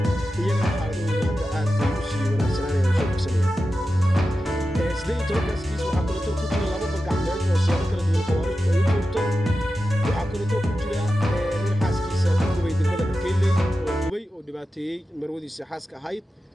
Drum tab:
HH |xxoxxxoxxxoxxxox|xxoxxxoxxxoxxxox|xxoxxxoxxxoxxxox|xxoxxxoxxxoxxxox|
SH |xxxxxxxxxxxxxxxx|xxxxxxxxxxxxxxxx|xxxxxxxxxxxxxxxx|xxxxxxxxxxxxxxxx|
CP |----x-------x---|----x-------x---|----x-------x---|----x-------x---|
BD |o---o---o---o---|o---o---o---o---|o---o---o---o---|o---o---o---o---|

HH |xxoxxxoxxxoxxxox|xxoxxxoxxxoxxxox|
SH |xxxxxxxxxxxxxxxx|xxxxxxxxxxxxxxxx|
CP |----x-------x---|----x-------x---|
BD |o---o---o---o---|o---o---o---o---|